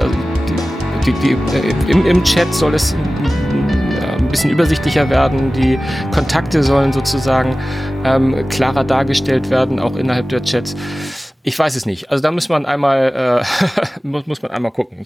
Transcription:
Already playing: A2 E3 A3 C#4 E4 A4 C#5 E5 C#6
0.02 kick
0.12 E2 A2 E3 A3 C#4 E4, kick, ride
0.35 kick, ride
0.47 E2
0.57 A2 E3 A3 C#4 E4, snare, ride
0.80 F#1 A2 E3 A3 C#4 E4, ride
1.02 E2 A2 E3 A3 C#4 E4 F#4 F#5, kick, ride
1.14 snare
1.25 ride
1.36 F#1
1.47 A2 E3 A3 C#4 E4, snare, ride
1.70 A1 A2 E3 A3 C#4 E4, ride
1.81 kick
1.92 F#1 A2 E3 A3 C#4 E4, kick, ride
2.15 B1, kick, ride
2.26 kick
2.36 A1 A2 E3 A3 C#4 E4 F#4, snare, ride
2.59 G1 A2 E3 A3 C#4 E4, ride
2.81 G1 G2 D3 G3 B3 D4, kick, floor tom
2.94 G1
3.05 mid tom
3.16 floor tom
3.25 D2 B4, kick, snare
3.39 E1
3.50 floor tom
3.61 D2
3.69 D5, mid tom
3.73 kick
3.85 D2
3.91 D5
3.96 floor tom
4.19 E1, kick
4.30 floor tom
4.39 E5
4.63 G1 G2 D3 G3 D5, kick, floor tom
4.67 B3 D4
4.78 E1
4.87 F#5, mid tom
5.02 floor tom
5.14 G1, kick
5.25 G1
5.38 floor tom
5.50 G1
5.62 G5, kick, mid tom
5.75 D2
5.89 floor tom, mid tom
6.00 G2
6.14 B1, kick, snare
6.27 floor tom
6.64 G1 G2 D3 G3 B3 D4 G5, kick, ride

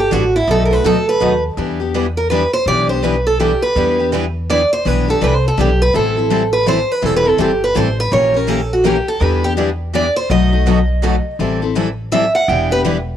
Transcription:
0.00 G4
0.11 A1 E3 G3 B3 D4 E4 F#4 G4 B4
0.36 E4
0.47 B1 B2 D#3 F#3 A3 B3 D#4 F#4 A4
0.65 A#4
0.71 A3 D#4 F#4 B4
0.84 D2 B2 D#3 F#3 A3 B3 D#4 F#4 A4
1.09 B4
1.20 D#2 B2 D#3 F#3 A3 B3 D#4 F#4 A4
1.57 E2 E3 G3 B3 D4 E4 G4 B4
1.80 B3 D4 G4
1.94 E3 G3 B3 D4 E4 G4 B4
2.17 A#4
2.30 E3 G3 B3 D4 E4 G4 B4
2.53 C5
2.66 B1 E3 G3 B3 D4 E4 G4 B4 D5
2.89 B3 D4 G4 C5
3.03 E3 G3 B3 D4 E4 G4 B4
3.27 A4
3.40 E3 G3 B3 D4 E4 G4 B4
3.62 B4
3.76 E2 E3 G3 B3 D4 E4 G4 B4
3.99 B3 D4 G4
4.12 E3 G3 B3 D4 E4 G4 B4
4.50 E3 G3 B3 D4 E4 G4 B4 D5
4.73 C5
4.85 B1 E3 G3 B3 D4 E4 G4 B4
5.08 B3 D4 G4 A4
5.21 C2 E3 G3 B3 D4 E4 G4 B4
5.35 C5
5.48 A4
5.58 B1 E3 G3 B3 D4 E4 G4 B4
5.82 B4
5.94 A1 E3 G3 C4 E4 A4
6.17 C4 E4 A4
6.30 E3 G3 C4 E4 A4
6.53 B4
6.67 E3 G3 C4 E4 A4 C5
6.92 B4
7.02 E1 E3 G3 C4 E4 A4
7.16 B4
7.25 C4 E4 A4
7.29 A4
7.38 G1 E3 G3 C4 E4 G4 A4
7.64 B4
7.75 A1 E3 G3 C4 E4 A4 C5
8.00 B4
8.12 A#1 E3 A#3 C#4 G4 A#4 C#5
8.34 C#4 G4 A#4
8.47 E3 A#3 C#4 G4 A4 A#4
8.73 F#4
8.85 E3 A#3 C#4 G4 A#4
9.08 A4
9.20 E2 E3 G3 B3 D4 E4 G4 B4
9.44 B3 D4 G4
9.57 E3 G3 B3 D4 E4 G4 B4
9.94 E3 G3 B3 D4 E4 G4 B4 D5
10.16 C5
10.30 B1 B2 D#3 F#3 A3 B3 D#4 F#4 A4 D#5
10.52 A3 D#4 F#4
10.66 B2 D#3 F#3 A3 B3 D#4 F#4 A4
11.02 B2 D#3 F#3 A3 B3 D#4 F#4 A4
11.39 A1 E3 G3 C4 E4 A4
11.62 C4 E4 A4
11.75 E3 G3 C4 E4 A4
12.12 E3 G3 C4 E4 A4 E5
12.35 F#5
12.48 E1 E3 G3 B3 D4 E4 G4 B4 G5
12.71 B3 D4 G4 B4
12.85 E3 G3 B3 D4 E4 G4 B4

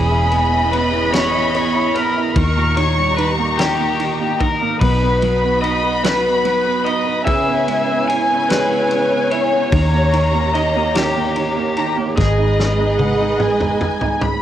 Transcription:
Already playing: E1 E3 B3 C#4 G#4 D#5 B5
0.11 E4
0.32 B3, ride
0.52 E4
0.72 B3 B4, ride
0.93 E4
1.13 B3 C#5, snare, ride
1.34 E4
1.54 B3 C#5, ride
1.75 E4
1.95 B3 A#4, ride
2.16 E4
2.35 D#2 D#3 D#4 G4 A#5 C#6, kick, ride
2.57 A#2
2.77 D#3 C#5, ride
2.98 G3
3.17 D#3 B4, ride
3.38 A#3
3.58 D#3 G4, snare, ride
3.79 A#3
4.00 D#3, ride
4.20 A#3
4.40 D#3 A#4, kick, ride
4.61 A#3
4.80 B1 B2 F#4 B4 B5, kick, ride
5.02 B3
5.22 F#3, ride
5.44 B3
5.62 D#4 D#5, ride
5.83 B3
6.03 F#3 B4, snare, ride
6.25 B3
6.45 F#3, ride
6.65 B3
6.85 D#4 D#5, ride
7.06 B3
7.25 C#2 C#3 C#4 E4 C#5 E5 G#5, kick, ride
7.47 B3
7.67 G#3, ride
7.89 B3
8.08 E4 G#5, ride
8.30 B3
8.49 G#3 B4, snare, ride
8.70 B3
8.91 G#3, ride
9.11 B3
9.31 E4 C#5, ride
9.52 B3
9.72 D#2 D#3 G4 A#5, kick, ride
9.93 A#3
10.13 D#3, ride
10.34 A#3
10.54 D#3 D#5, ride
10.76 A#3
10.95 D#3 G4, snare, ride
11.16 A#3
11.36 D#3, ride
11.57 A#3
11.77 D#3 A#5, ride
11.97 A#3
12.17 G#1 G#3 G#4 B4 D#5, kick, snare
12.38 D#4
12.59 G#3, snare
12.79 D#4
12.99 G#3 F#5, high tom
13.20 D#4
13.40 G#3 G#5, mid tom
13.60 D#4, mid tom
13.81 G#3, mid tom
14.01 D#4, floor tom
14.21 G#3 B5, floor tom

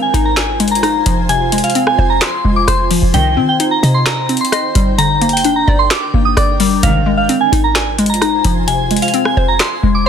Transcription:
Already playing: D#3 G#3 C4 F4 C5 G#5
0.02 G#5
0.14 G#1 D#4, closed hi-hat
0.25 A#5
0.37 G#5, snare, clap, closed hi-hat
0.60 G#3, closed hi-hat
0.68 A#5, closed hi-hat
0.75 closed hi-hat
0.83 D#4 A#5, cross-stick, closed hi-hat
1.06 F1 F3, closed hi-hat
1.29 C3 F4 C5 G#5, closed hi-hat
1.52 G#3, closed hi-hat
1.58 closed hi-hat
1.64 F5, closed hi-hat
1.70 closed hi-hat
1.75 C4, closed hi-hat
1.87 G#5, cross-stick
1.98 F1 C5
2.10 A#5
2.21 C6, snare, clap, closed hi-hat
2.45 F1 G#3
2.56 D6
2.68 F1 C5 C6, cross-stick, closed hi-hat
2.91 F3, open hi-hat
3.02 F1
3.14 C2 G2 D#3 D#4 G5, closed hi-hat
3.37 D#3 C4
3.49 G5
3.60 D#4, closed hi-hat
3.71 A#5
3.83 C3 D#5, closed hi-hat
3.94 C6
4.06 A#5, snare, clap, closed hi-hat
4.29 C4, closed hi-hat
4.37 C6, closed hi-hat
4.45 closed hi-hat
4.52 D#5 C6, cross-stick, closed hi-hat
4.75 G1 G3, closed hi-hat
4.98 D3 D4 A#4 A#5, closed hi-hat
5.21 A#3, closed hi-hat
5.29 G5, closed hi-hat
5.37 closed hi-hat
5.44 D4, closed hi-hat
5.56 A#5
5.68 G1 D5
5.79 C6
5.91 D6, snare, clap, closed hi-hat
6.14 G1 A#3
6.25 D#6
6.37 G1 D5 D6, cross-stick, closed hi-hat
6.60 G3, open hi-hat
6.83 G#1 C2 G#2 D#3 F4 C5 F5 G#5, closed hi-hat
7.06 G#3
7.17 F5
7.29 C4, closed hi-hat
7.41 G#5
7.52 G#1 D#4, closed hi-hat
7.64 A#5
7.75 G#5, snare, clap, closed hi-hat
7.98 G#3, closed hi-hat
8.06 A#5, closed hi-hat
8.14 closed hi-hat
8.21 D#4 A#5, cross-stick, closed hi-hat
8.44 F1 F3, closed hi-hat
8.67 C3 G#5, closed hi-hat
8.91 G#3, closed hi-hat
8.96 closed hi-hat
9.02 F5, closed hi-hat
9.08 closed hi-hat
9.14 C4, closed hi-hat
9.25 G#5, cross-stick
9.37 F1 C5
9.48 A#5
9.60 C6, snare, clap, closed hi-hat
9.83 F1 G#3
9.95 D6

